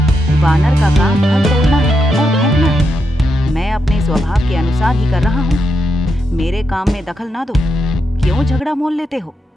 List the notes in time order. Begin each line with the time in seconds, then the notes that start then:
0.08 D2 D3, kick, crash
0.28 D2 D3
0.48 crash
0.76 crash
0.96 G2 G3, kick
1.15 G2 G3, crash
1.23 D5
1.44 D2 D3 B4, snare, crash
1.64 D2 D3 D5, kick
1.83 D2 D3, crash
1.90 E5
2.12 A2 A3 D5, snare
2.34 D5
2.52 D2 D3, mid tom
2.65 floor tom
2.80 E1 E2, kick, crash
3.00 E1 E2
3.20 C2 C3, kick
3.48 E1 E2, open hi-hat
3.88 E1 E2, kick
4.00 E1 E2
4.14 snare, open hi-hat
4.36 B1 B2, kick
4.84 open hi-hat
5.23 E1 E2, kick
5.51 F1 F2, kick, open hi-hat
6.05 E1 E2, snare
6.19 open hi-hat
6.39 E1 E2
6.87 kick, snare, open hi-hat
7.54 E1 E2, kick, open hi-hat
7.94 E1 E2
8.23 D2 D3, kick, open hi-hat
8.43 D2 D3